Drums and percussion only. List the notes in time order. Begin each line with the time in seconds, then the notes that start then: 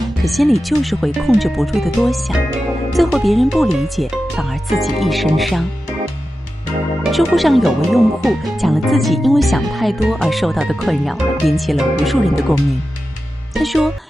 0.16 kick, crash
0.55 ride
0.75 hi-hat pedal, ride
1.14 ride
1.34 ride
1.73 ride
1.93 snare, hi-hat pedal, ride
2.33 kick, ride
2.53 ride
2.92 kick, ride
3.12 hi-hat pedal, ride
3.51 ride
3.71 ride
4.09 ride
4.30 hi-hat pedal, ride
4.69 ride
4.89 ride
5.28 ride
5.48 hi-hat pedal, ride
5.88 ride
6.08 ride
6.47 ride
6.67 hi-hat pedal, ride
7.05 snare, ride
7.25 ride
7.45 snare
7.65 snare, ride
7.84 hi-hat pedal, ride
8.23 snare, ride
8.43 snare
8.64 high tom
8.83 floor tom
9.03 snare, hi-hat pedal
9.42 kick, crash
9.62 snare
10.01 kick, ride
10.22 hi-hat pedal, ride
10.61 ride
10.81 snare, ride
11.19 kick, ride
11.40 hi-hat pedal, ride
11.79 ride
11.98 ride
12.38 ride
12.57 hi-hat pedal, ride
12.96 ride
13.16 ride
13.55 snare, ride
13.75 hi-hat pedal, ride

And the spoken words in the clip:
可心里就是会控制不住的多想，最后别人不理解，反而自己一身伤。知乎上有位用户讲了自己因为想太多而受到的困扰，引起了无数人的共鸣。他说，